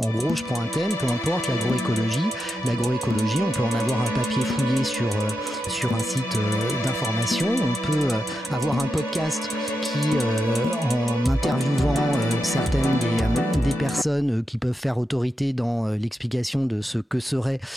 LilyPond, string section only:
\new Staff \with { instrumentName = "String section" } { \time 4/4 \key d \major \tempo 4 = 171 << { <fis e' d''>1~ | <fis e' d''>1 | <a d' cis''>1~ | <a d' cis''>1 |
<fis e' d''>1~ | <fis e' d''>1 | <a d' cis''>1~ | <a d' cis''>1 |
<fis e' d''>1~ | <fis e' d''>1 | } \\ { b'1~ | b'1~ | b'1~ | b'1~ |
b'1~ | b'1 | b'1~ | b'1~ |
b'1~ | b'1 | } >> }